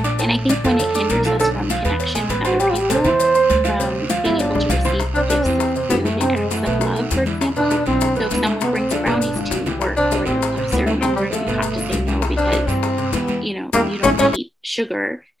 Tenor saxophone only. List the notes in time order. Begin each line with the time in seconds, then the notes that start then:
5.14 D4
5.29 D4
5.44 C4
5.90 B3
6.04 A3
6.20 C4
6.34 G#3
6.50 A3
7.57 D4
7.87 C4
8.33 B3
8.48 A3
8.63 B3
8.78 C4
8.92 D4
9.96 D4
10.26 C4
10.71 B3
10.86 A3
11.00 C4
11.16 G3
11.32 A3
12.37 D4
12.67 C4
13.13 B3
13.74 A#3
14.03 C#4
14.19 C#4
14.33 C#4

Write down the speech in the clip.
And I think when it hinders us from connection with other people, from being able to receive gifts of food and acts of love, for example. So if someone brings brownies to work or your classroom and you you have to say no because you know you don't eat sugar,